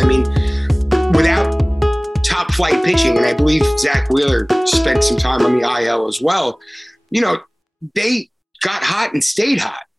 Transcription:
0.03 C#2 G#4, kick, closed hi-hat
0.14 closed hi-hat
0.25 closed hi-hat
0.36 C#2, kick, closed hi-hat
0.47 closed hi-hat
0.70 C#2, kick, open hi-hat
0.81 closed hi-hat
0.92 F#4, snare, closed hi-hat
1.03 closed hi-hat
1.15 C#2 E4, kick, snare, closed hi-hat
1.26 closed hi-hat
1.37 G#4, closed hi-hat
1.45 closed hi-hat
1.52 closed hi-hat
1.59 C#2, kick
1.82 G#4, kick, closed hi-hat
1.93 closed hi-hat
2.04 closed hi-hat
2.15 kick, closed hi-hat
2.27 closed hi-hat
2.49 kick, closed hi-hat
2.60 closed hi-hat
2.71 F#4, snare, closed hi-hat
2.83 closed hi-hat
2.94 E4, kick, closed hi-hat
3.05 closed hi-hat
3.16 G#4, closed hi-hat
3.24 closed hi-hat
3.31 closed hi-hat
3.39 kick
3.61 G#4, kick, closed hi-hat
3.72 closed hi-hat
3.83 closed hi-hat
3.94 kick, closed hi-hat
4.06 closed hi-hat
4.11 closed hi-hat
4.17 closed hi-hat
4.22 closed hi-hat
4.28 kick, closed hi-hat
4.39 closed hi-hat
4.50 F#4, snare, closed hi-hat
4.62 closed hi-hat
4.73 E4, kick, snare, closed hi-hat
4.84 closed hi-hat
4.95 G#4, kick, closed hi-hat
5.01 closed hi-hat
5.06 closed hi-hat
5.12 closed hi-hat
5.18 kick
5.40 G#4, snare

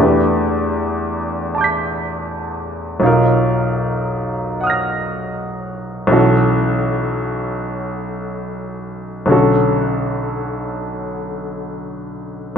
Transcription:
Already playing: E2
0.00 A3 D4 G4 B4
1.55 A5 D6
1.61 G6 B6
3.00 B1 F#3 D#4
3.04 F4 A#4
4.61 F#5 D#6
4.67 F6 A#6
6.07 B1 E3 C#4
6.12 F#4 A4
9.26 B1 D3 C#4
9.31 F#4 A4

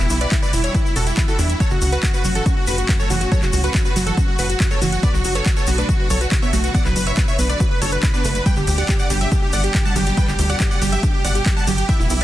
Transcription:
Already playing: B2 E3 G3 E4 G4
0.10 B1 B3 E4, open hi-hat, shaker
0.21 B4 D5 E5, closed hi-hat, shaker
0.32 E3 E4, kick, clap, closed hi-hat, shaker
0.42 B4 D5 E5, shaker
0.53 E1 E4, open hi-hat, shaker
0.63 D4 E4 C#5, closed hi-hat, shaker
0.74 E4 B4, kick, closed hi-hat, shaker
0.85 E4 E5, shaker
0.96 E1 B3 F#4 A4, open hi-hat, shaker
1.07 E4 E5, closed hi-hat, shaker
1.17 E3 E4, kick, clap, closed hi-hat, shaker
1.28 E4 F#4 A4, shaker
1.39 E2 D4 E4, open hi-hat, shaker
1.50 E4 E5, closed hi-hat, shaker
1.60 A2 C#3 F#3 C#4 F#4 A4 C#5, kick, closed hi-hat, shaker
1.70 F#1 C#3 F#4, shaker
1.82 C#2 C#3 F#4, open hi-hat, shaker
1.92 F#4 B4, closed hi-hat, shaker
2.03 F#2 F#4, kick, clap, closed hi-hat, shaker
2.14 F#4 B4, shaker
2.24 F#1 F#3 F#4, open hi-hat, shaker
2.35 E3 F#4 A4, closed hi-hat, shaker
2.46 C#4 F#4, kick, closed hi-hat, shaker
2.57 F#4
2.67 F#1 C#3 F#4 B4, open hi-hat, shaker
2.78 F#4, closed hi-hat, shaker
2.88 F#2 F#4, kick, clap, closed hi-hat, shaker
2.99 F#3 A4 C#5, shaker
3.10 F#1 E3 F#4, open hi-hat, shaker
3.21 F#4, closed hi-hat, shaker
3.32 F#3 A4 C#5, kick, closed hi-hat, shaker
3.42 F#1 C#3 F#4, clap, shaker
3.53 C#2 C#3 F#4, open hi-hat, shaker
3.64 F#4 B4, closed hi-hat, shaker
3.74 F#2 F#4, kick, clap, closed hi-hat, shaker
3.85 F#4 B4, shaker
3.96 F#1 F#3 F#4, open hi-hat, shaker
4.07 E3 F#4 A4, closed hi-hat, shaker
4.17 C#4 F#4, kick, closed hi-hat, shaker
4.28 F#4
4.39 F#1 C#3 F#4 B4, open hi-hat, shaker
4.49 F#4, closed hi-hat, shaker
4.60 F#2 F#4, kick, clap, closed hi-hat, shaker
4.71 F#3 A4 C#5, shaker
4.82 F#1 E3 F#4, open hi-hat, shaker
4.92 F#4, closed hi-hat, shaker
5.03 B2 D3 B3 D4 B4 D5, kick, closed hi-hat, shaker
5.14 B1 F#3 F#4, shaker
5.24 F#1 F#3 F#4, open hi-hat, shaker
5.35 A4 B4 C#5, closed hi-hat, shaker
5.46 B2 F#4, kick, clap, closed hi-hat, shaker
5.57 A4 B4 C#5, shaker
5.67 B1 B3 F#4, open hi-hat, shaker
5.78 A3 D4 B4, closed hi-hat, shaker
5.89 F#4, kick, closed hi-hat, shaker
5.99 F#4 B4
6.10 B1 F#3 A4 C#5, open hi-hat, shaker
6.21 F#4 B4, closed hi-hat, shaker
6.32 B2 F#4, kick, clap, closed hi-hat, shaker
6.42 B3 C#5 E5, shaker
6.53 B1 A3 F#4, open hi-hat, shaker
6.64 F#4 B4, closed hi-hat, shaker
6.74 B3 D5 F#5, kick, closed hi-hat, shaker
6.85 B1 F#3 B4, clap, shaker
6.96 F#1 F#3 B4, open hi-hat, shaker
7.07 B4 C#5 E5, closed hi-hat, shaker
7.17 B2 B4, kick, clap, closed hi-hat, shaker
7.28 B4 C#5 E5, shaker
7.39 B1 B3 B4, open hi-hat, shaker
7.49 A3 B4 D5, closed hi-hat, shaker
7.60 F#4 B4, kick, closed hi-hat, shaker
7.71 B4
7.82 F#1 F#3 A4 C#5, open hi-hat, shaker
7.92 B4, closed hi-hat, shaker
8.03 B2 B4, kick, clap, closed hi-hat, shaker
8.14 B3 D4 B4, shaker
8.24 F#1 A3 B4, open hi-hat, shaker
8.35 B4, closed hi-hat, shaker
8.46 B2 G3 G4 B4 G5, kick, closed hi-hat, ride, shaker
8.56 G1 D3 G4, shaker
8.67 D2 D3 G4, open hi-hat, ride, shaker
8.78 G4 D5 F#5, closed hi-hat, shaker
8.89 G2 G4, kick, clap, closed hi-hat, ride, shaker
8.99 G4 D5 F#5, shaker
9.10 G1 G3 G4, open hi-hat, ride, shaker
9.21 F#3 G4 E5, closed hi-hat, shaker
9.32 D4 G4, kick, closed hi-hat, ride, shaker
9.42 G4
9.53 G1 D3 D5 F#5, open hi-hat, ride, shaker
9.63 G4, closed hi-hat, shaker
9.74 G2 G4, kick, clap, closed hi-hat, ride, shaker
9.85 G3 F#5 A5, shaker
9.96 G1 F#3 G4, open hi-hat, ride, shaker
10.07 G4, closed hi-hat, shaker
10.17 G3 B4 G5, kick, closed hi-hat, ride, shaker
10.28 G1 D3 G4, clap, shaker
10.39 D2 D3 G4, open hi-hat, ride, shaker
10.49 G4 D5 F#5, closed hi-hat, shaker
10.60 G2 G4, kick, clap, closed hi-hat, ride, shaker
10.71 G4 D5 F#5, shaker
10.82 G1 G3 G4, open hi-hat, ride, shaker
10.92 F#3 G4 E5, closed hi-hat, shaker
11.03 D4 G4, kick, closed hi-hat, ride, shaker
11.14 G4
11.24 G1 D3 D5 F#5, open hi-hat, ride, shaker
11.35 G4, closed hi-hat, shaker
11.46 G2 G4, kick, clap, closed hi-hat, ride, shaker
11.57 G3 F#5 A5, shaker
11.67 G1 F#3 G4, open hi-hat, ride, shaker
11.78 G4, closed hi-hat, shaker
11.89 B2 E3 G3 E4 G4 E5, kick, closed hi-hat, ride, shaker
11.99 E1 B3 E4, shaker
12.10 B1 B3 E4, open hi-hat, ride, shaker

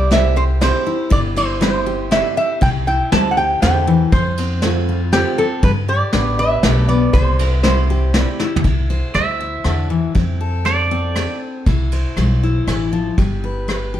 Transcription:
Already playing: C2 G3 E4 G4 D5
0.11 G3 C4 E4 G4 C5 E5, snare, ride
0.36 G4 C5
0.61 C3 C4 E4 G4 C5, snare, ride
0.86 E4
1.10 G1 C3 D5, kick, ride
1.36 E4 C5, ride
1.61 G3 C4 E4 G4 C5, snare, ride
1.86 G4
2.11 C3 C4 E4 G4 D5 E5, snare, ride
2.37 E4 E5
2.61 C2 C3 G5, kick, ride
2.87 E4 G5
3.11 D2 G3 C4 E4 G4 C5 A5, snare, ride
3.31 F#5
3.37 G4 G5
3.62 E2 D3 C4 E4 G4 C5 G5, snare, ride
3.87 E3
4.12 F2 F3 C5, kick, ride
4.37 C4, ride
4.62 A3 C4 F4 A4 C5, snare, ride
4.89 F4
5.12 C3 C4 F4 G4 A4 C5, snare, ride
5.38 C4 A4
5.63 G2 G3 B4, kick, ride
5.88 G4 D5
6.13 A1 B3 D4 G4 B4, snare, ride
6.39 B4 E5
6.63 B1 A3 B3 D4 G4 B4, snare, ride
6.88 B3 D5
7.13 C2 C3 C5, kick, ride
7.39 E4, ride
7.63 G3 C4 E4 G4 C5, snare, ride
7.90 G4
8.14 C3 C4 E4 G4 D5, snare, ride
8.40 E4, snare
8.56 floor tom
8.64 C2 C3 E4, kick, ride
8.90 C5, ride
9.14 D2 G3 E5, cross-stick, ride
9.40 E4
9.64 E2 D3, cross-stick, ride
9.90 E3
10.15 F2 F3 C4, kick, ride
10.41 A4
10.65 A3 D5, cross-stick, ride
10.91 C4
11.16 C3, cross-stick, ride
11.66 C2 C3 E4, kick, ride
11.92 C5, ride
12.17 B1 G3, cross-stick, ride
12.43 E4
12.67 A1 E3, cross-stick, ride
12.93 F3
13.18 G1 G3 G4, kick, ride
13.44 B4
13.68 D4, cross-stick, ride
13.94 G4

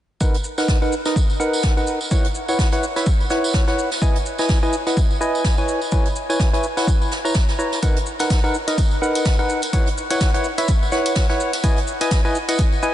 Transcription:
0.20 D#4 A#4 B4 F#5, kick, tambourine, shaker
0.34 closed hi-hat, tambourine
0.44 shaker
0.58 D#4 A#4 B4 F#5, snare, tambourine
0.68 kick, snare, tambourine, shaker
0.82 D#4 A#4 B4 F#5, tambourine
0.92 shaker
1.05 D#4 A#4 B4 D#5, snare, tambourine
1.16 kick, tambourine, shaker
1.30 tambourine
1.40 D#4 A#4 B4 F#5, shaker
1.53 tambourine
1.63 kick, snare, shaker
1.77 D#4 A#4 B4 F#5, tambourine
1.87 shaker
2.01 tambourine
2.11 E4 B4 C#5 F#5, kick, tambourine, shaker
2.24 closed hi-hat, tambourine
2.35 shaker
2.48 E4 B4 C#5 F#5, tambourine
2.59 kick, snare, tambourine, shaker
2.72 E4 B4 C#5 F#5, closed hi-hat, tambourine
2.83 shaker
2.96 E4 B4 C#5 E5, snare, tambourine
3.06 kick, tambourine, shaker
3.20 tambourine
3.30 E4 B4 C#5 F#5, snare, shaker
3.44 tambourine
3.53 kick, snare, tambourine, shaker
3.67 E4 B4 C#5 F#5, snare, tambourine
3.79 shaker
3.91 snare, tambourine
4.02 E4 B4 D#5 G#5, kick, tambourine, shaker
4.15 closed hi-hat, tambourine
4.26 shaker
4.38 E4 B4 D#5 G#5, snare, tambourine
4.49 kick, snare, tambourine, shaker
4.63 E4 B4 D#5 G#5, tambourine
4.73 shaker
4.86 E4 B4 D#5 F#5, snare, tambourine
4.97 kick, tambourine, shaker
5.11 tambourine
5.21 E4 B4 D#5 G#5, shaker
5.35 tambourine
5.44 kick, snare, tambourine, shaker
5.57 E4 B4 C#5 G#5, tambourine
5.68 shaker
5.82 tambourine
5.92 E4 B4 C#5 G#5, kick, tambourine, shaker
6.05 closed hi-hat, tambourine
6.16 shaker
6.29 E4 B4 C#5 G#5, tambourine
6.40 kick, snare, shaker
6.53 E4 B4 C#5 G#5, closed hi-hat, tambourine
6.63 shaker
6.77 E4 B4 C#5 F#5, snare, tambourine
6.87 kick, shaker
7.01 tambourine
7.11 snare, shaker
7.25 E4 B4 C#5 A#5, tambourine
7.34 kick, snare, shaker
7.48 snare, tambourine
7.59 E4 B4 C#5 A#5, shaker
7.72 snare, tambourine
7.83 D#4 A#4 B4 F#5, kick, closed hi-hat, tambourine, shaker
7.96 closed hi-hat, tambourine
8.06 shaker
8.19 D#4 A#4 B4 F#5, snare, closed hi-hat, tambourine
8.30 kick, snare, closed hi-hat, tambourine, shaker
8.44 D#4 A#4 B4 F#5, tambourine
8.54 shaker
8.67 D#4 A#4 B4 D#5, snare, closed hi-hat, tambourine
8.78 kick, closed hi-hat, tambourine, shaker
8.91 tambourine
9.02 D#4 A#4 B4 F#5, shaker
9.15 closed hi-hat, tambourine
9.25 kick, snare, closed hi-hat, tambourine, shaker
9.39 D#4 A#4 B4 F#5, tambourine
9.49 shaker
9.62 closed hi-hat, tambourine
9.73 E4 B4 C#5 F#5, kick, closed hi-hat, tambourine, shaker
9.86 closed hi-hat, tambourine
9.98 shaker
10.10 E4 B4 C#5 F#5, closed hi-hat, tambourine
10.20 kick, snare, closed hi-hat, tambourine, shaker
10.34 E4 B4 C#5 F#5, closed hi-hat, tambourine
10.44 shaker
10.58 E4 B4 C#5 E5, snare, closed hi-hat, tambourine
10.68 kick, closed hi-hat, tambourine, shaker
10.83 tambourine
10.92 E4 B4 C#5 F#5, snare, shaker
11.06 closed hi-hat, tambourine
11.15 kick, snare, closed hi-hat, tambourine, shaker
11.29 E4 B4 C#5 F#5, snare, tambourine
11.40 shaker
11.53 snare, closed hi-hat, tambourine
11.64 E4 B4 D#5 G#5, kick, closed hi-hat, tambourine, shaker
11.77 closed hi-hat, tambourine
11.87 shaker
12.01 E4 B4 D#5 G#5, snare, closed hi-hat, tambourine
12.11 kick, snare, closed hi-hat, tambourine, shaker
12.25 E4 B4 D#5 G#5, tambourine
12.35 shaker
12.48 E4 B4 D#5 F#5, snare, closed hi-hat, tambourine
12.58 kick, closed hi-hat, tambourine, shaker
12.72 tambourine
12.83 E4 B4 D#5 G#5, shaker

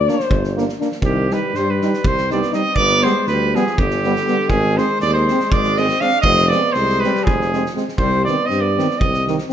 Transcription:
Already playing: D5
0.08 A#3 D4 C5, snare
0.20 snare
0.29 G1, kick
0.44 snare
0.56 A#3 D4, snare
0.69 snare
0.79 A#3 D4, snare
0.92 snare
1.02 C2 D#3 G4, kick
1.31 G3 D#4 B4, snare
1.53 G2 G3 C5, snare
1.69 G3 B4
1.81 G3 D#4, snare
1.93 snare
2.04 C2 G3 C5, kick
2.18 snare
2.30 G3 B3 D#4 D5, snare
2.42 snare
2.51 G3 D#4 D#5, snare
2.57 C4
2.75 G1 B3 D5, kick
3.02 G3 B3 C5, snare
3.06 G#3
3.27 D2 G3 B4, snare
3.55 F3 G3 B3 G#4, snare
3.67 snare
3.78 G1 D3 G4, kick
3.91 snare
4.04 G3 B3, snare
4.16 snare
4.27 G3 B3, snare
4.49 G#1 D#3 G#4, kick
4.77 G#3 C4 C5, snare
5.00 D#2 G#3 D5, snare
5.13 G#3 C5
5.28 G#3 C4, snare
5.40 snare
5.51 G#1 G#3 D5, kick
5.64 snare
5.77 G#3 C4 D#5, snare
5.89 snare
6.00 G#3 C4 D4 F5, snare
6.21 F1 C4 D#5, kick
6.38 snare
6.49 C4 D5, snare
6.53 G#3 B3
6.72 C2 C5, snare
6.77 G#3
6.89 snare
7.00 G#3 C4 B4, snare
7.05 G3
7.15 snare
7.24 F1 F3 G#4, kick
7.41 snare
7.52 G#3 C4, snare
7.66 snare
7.75 G#3 C4, snare
7.88 snare
7.98 C2 G3 C5, kick
8.25 D#3 B3 C4 D5, snare
8.46 C4 D#5
8.50 G2, snare
8.61 B3 D5
8.77 D#3 C4, snare
8.90 snare
8.99 C2 C4 D#5, kick
9.14 snare
9.26 D#3 C4, snare
9.38 snare
9.48 C4, snare

